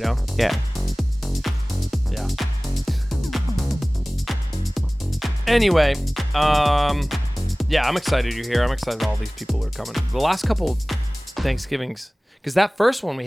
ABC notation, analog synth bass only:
X:1
M:4/4
L:1/16
Q:1/4=127
K:C#mix
V:1 name="Analog synth bass" clef=bass
z F,,, F,,, z3 F,,, z3 F,,, z3 F,,, z | z F,,, F,,, z3 F,,, z3 C,, z3 C,, z | z F,,, F,,, z3 F,,, z3 F,,, z3 F,,, z | z F,,, F,,, z3 F,,, z3 F,,, z3 F,,, z |
z16 | z16 | F,,,2 z12 z2 |]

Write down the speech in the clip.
know. Yeah. Yeah. anyway, um, yeah, I'm excited you're here. I'm excited all these people are coming. The last couple Thanksgivings, because that first one we